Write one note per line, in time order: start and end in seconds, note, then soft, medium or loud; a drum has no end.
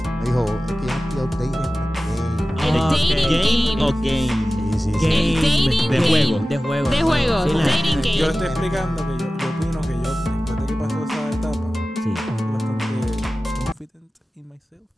0.00 2.52 A3 medium
0.00 1.98 C4 medium
0.00 1.81 C5 medium
0.04 1.28 E1 loud
0.04 0.25 E3 loud
0.04 closed hi-hat loud
0.26 0.46 E3 medium
0.26 closed hi-hat medium
0.47 0.88 E3 medium
0.47 closed hi-hat medium
0.68 2.37 G3 medium
0.68 closed hi-hat medium
0.90 1.74 E3 medium
0.90 clap loud
0.90 closed hi-hat medium
1.11 closed hi-hat medium
1.32 1.63 E1 loud
1.32 closed hi-hat medium
1.53 3.23 E5 medium
1.53 closed hi-hat soft
1.64 2.19 B1 loud
1.64 closed hi-hat medium
1.75 1.95 E3 loud
1.75 closed hi-hat medium
1.96 2.16 E3 medium
1.96 clap loud
1.96 open hi-hat medium
2.17 2.37 E2 loud
2.17 2.59 E3 medium
2.17 closed hi-hat medium
2.38 2.49 E1 loud
2.38 3.50 G3 medium
2.38 closed hi-hat medium
2.49 3.00 E2 loud
2.60 3.50 E3 medium
2.60 clap loud
2.60 closed hi-hat medium
2.81 closed hi-hat medium
3.02 3.23 G1 loud
3.02 closed hi-hat medium
3.24 3.44 E1 loud
3.24 4.96 E5 loud
3.24 closed hi-hat soft
3.34 closed hi-hat medium
3.45 4.69 A1 loud
3.45 3.66 A3 medium
3.45 closed hi-hat medium
3.66 3.87 A3 medium
3.66 closed hi-hat medium
3.87 4.30 A3 medium
3.87 closed hi-hat medium
4.09 5.79 C4 medium
4.09 closed hi-hat medium
4.30 5.15 A3 medium
4.30 clap loud
4.30 closed hi-hat medium
4.51 closed hi-hat medium
4.72 5.03 A1 loud
4.72 closed hi-hat medium
4.94 6.64 C5 medium
4.94 closed hi-hat soft
5.04 5.76 A1 loud
5.04 closed hi-hat medium
5.15 5.36 A3 loud
5.15 closed hi-hat medium
5.15 swell medium
5.36 5.57 A3 medium
5.36 clap loud
5.36 open hi-hat medium
5.58 6.00 A3 medium
5.58 closed hi-hat medium
5.79 5.89 A2 loud
5.79 8.79 C4 medium
5.79 closed hi-hat medium
5.90 6.41 A2 loud
6.00 9.33 A3 medium
6.00 clap loud
6.00 closed hi-hat medium
6.21 closed hi-hat medium
6.64 8.62 C5 medium
6.85 7.16 E1 loud
6.85 7.05 E3 loud
6.85 closed hi-hat medium
6.85 crash loud
7.07 7.27 E3 medium
7.07 closed hi-hat medium
7.17 7.58 E1 loud
7.28 7.69 E3 medium
7.28 closed hi-hat medium
7.49 9.18 G3 medium
7.49 closed hi-hat medium
7.70 8.54 E3 medium
7.70 clap loud
7.70 closed hi-hat medium
7.92 9.15 E1 loud
7.92 closed hi-hat medium
8.02 closed hi-hat soft
8.13 closed hi-hat medium
8.34 10.04 E5 medium
8.34 closed hi-hat medium
8.55 8.76 E3 loud
8.55 closed hi-hat loud
8.77 8.97 E3 medium
8.77 closed hi-hat medium
8.98 9.39 E3 medium
8.98 closed hi-hat medium
9.19 10.31 G3 medium
9.19 closed hi-hat medium
9.41 10.31 E3 loud
9.41 clap loud
9.41 closed hi-hat medium
9.62 9.82 E1 loud
9.62 closed hi-hat medium
9.72 closed hi-hat soft
9.83 10.24 G1 loud
9.83 closed hi-hat medium
10.04 11.77 E5 loud
10.04 open hi-hat medium
10.26 10.56 A1 loud
10.26 10.47 A3 loud
10.26 closed hi-hat loud
10.47 10.68 A3 medium
10.47 closed hi-hat medium
10.58 10.80 A1 loud
10.68 11.10 A3 medium
10.68 closed hi-hat medium
10.79 10.99 A2 loud
10.90 12.59 C4 medium
10.90 closed hi-hat medium
11.11 11.96 A3 medium
11.11 clap loud
11.11 closed hi-hat medium
11.32 11.55 A1 loud
11.32 closed hi-hat medium
11.43 closed hi-hat soft
11.53 11.84 E2 loud
11.53 closed hi-hat medium
11.75 13.44 C5 medium
11.75 closed hi-hat medium
11.96 12.17 A3 loud
11.96 closed hi-hat loud
12.17 12.38 A3 medium
12.17 clap loud
12.17 closed hi-hat medium
12.28 12.99 A2 loud
12.38 12.81 A3 medium
12.38 closed hi-hat medium
12.60 13.72 C4 medium
12.60 closed hi-hat medium
12.81 13.72 A3 medium
12.81 clap loud
12.81 closed hi-hat medium
13.02 13.23 A1 loud
13.02 closed hi-hat soft
13.08 closed hi-hat medium
13.13 closed hi-hat medium
13.18 closed hi-hat medium
13.24 13.64 G1 loud
13.24 clap medium
13.24 closed hi-hat medium
13.45 13.72 C5 medium
13.45 closed hi-hat soft
13.45 open hi-hat medium
13.50 closed hi-hat medium
13.55 closed hi-hat medium
13.61 closed hi-hat medium
13.66 13.72 E1 loud
13.66 13.72 E3 medium
13.66 13.72 E3 loud
13.66 13.72 E4 medium
13.66 13.72 B4 medium
13.66 13.72 G5 medium
13.66 closed hi-hat loud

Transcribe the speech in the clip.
Me dijo, es que yo no estoy outdated en el game. El Ah, ok. dating ¿Game game. o gain? Sí, sí, sí. Game. El dating De game. juego. De juego. De juego. Sí, la- Dating Yo le game. estoy explicando que yo, yo opino que yo, después de que pasó esa etapa, Sí. yo soy bastante confident in myself.